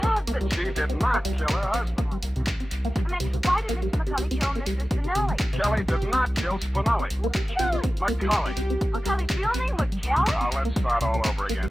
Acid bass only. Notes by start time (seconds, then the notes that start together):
0.03 C4
0.27 A#3
0.41 G3
0.65 C3
0.76 C3
0.90 C4
1.14 A#3
1.25 G3
1.49 C3
1.63 C3
1.74 C4
1.98 A#3
2.12 G3
2.36 C3
2.47 C3
2.60 C4
2.85 A#3
2.96 G3
3.20 C3
3.34 C3
3.45 C4
3.69 A#3
3.82 G3
4.07 C3
4.18 C3
4.31 C4
4.55 A#3
4.66 G3
4.91 C3
5.04 C3
5.15 C3
5.29 C4
5.40 C3
5.53 C3
5.64 C3
5.77 G3
5.88 C3
6.02 C3
6.13 C4
6.37 A#3
6.51 G3
6.75 C3
6.86 C3
6.99 C4
7.24 A#3
7.35 G3
7.59 C3
7.73 C3
7.84 C4
8.08 A#3
8.21 G3
8.46 C3
8.57 C3
8.70 C4
8.95 A#3
9.06 G3
9.30 C3
9.43 C3
9.54 C4
9.79 A#3
9.92 G3
10.16 C3
10.27 C3
10.41 C4
10.65 A#3
10.76 G3
11.01 C3
11.14 C3
11.25 C4
11.49 A#3
11.63 G3